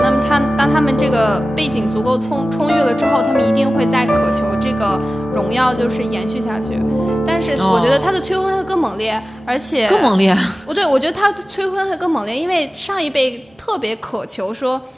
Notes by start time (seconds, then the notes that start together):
Already playing: D2 D5
0.28 A2
0.62 D3
0.96 F3
1.67 A2
2.01 A2
2.35 E3
2.69 D4 F5
3.02 E4 E5
3.35 A2 C#5
3.75 E3
4.08 D2 D5
4.48 A2
4.88 D3
5.31 F3
5.78 A3
6.63 D2
6.72 A2
6.81 D3
6.90 C4
6.99 F4
7.08 A4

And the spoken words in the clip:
那么他当他们这个背景足够充充裕了之后，他们一定会在渴求这个荣耀就是延续下去。但是我觉得他的催婚会更猛烈，而且更猛烈。不 对，我觉得他的催婚会更猛烈，因为上一辈特别渴求说，